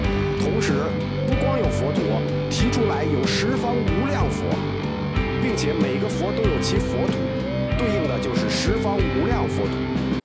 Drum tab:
CC |x---------------|----------------|----------------|----------------|
RD |x-x-x-x-x-x-x-x-|x-x-x-x-x-x-x-x-|x-x-x-x-x-x-x-x-|x-x-x-x-x-x-----|
SD |----o-------o---|----o-------o---|----oo------o---|----oo-o----o-oo|
BD |o-------o-o-----|o-------o-o-----|o-------o-o-----|o-----o-o-o-----|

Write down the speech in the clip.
同时，不光有佛陀，提出来有十方无量佛，并且每个佛都有其佛土，对应的就是十方无量佛土，